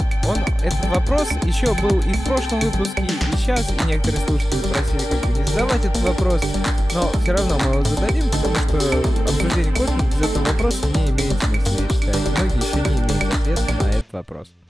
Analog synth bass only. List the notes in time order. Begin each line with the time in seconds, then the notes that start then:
0.23 A2
0.35 A1
0.71 A1
0.83 A1
1.07 D2
1.30 D2
1.66 A1
1.78 A1
2.14 C2
2.26 C2
2.61 A1
2.73 A1
2.97 C2
3.21 C2
3.56 G1
3.69 G1
4.04 G2
4.16 G1
4.52 G1
4.64 G1
4.88 C2
5.11 C2
5.47 G1
5.59 G1
5.94 A#1
6.07 A#1
6.42 G1
6.54 G1
6.78 G1
7.02 G1
7.37 A1
7.49 A1
7.85 A2
7.97 A1
8.33 A1
8.45 A1
8.69 D2
8.92 D2
9.28 A1
9.40 A1
9.75 C2
9.88 C2
10.23 A1
10.35 A1
10.59 C2
10.83 C2
11.18 G1
11.30 G1
11.66 G2
11.78 G1
12.14 G1
12.26 G1
12.50 C2
12.73 C2
13.09 G1
13.21 G1
13.56 A#1
13.69 A#1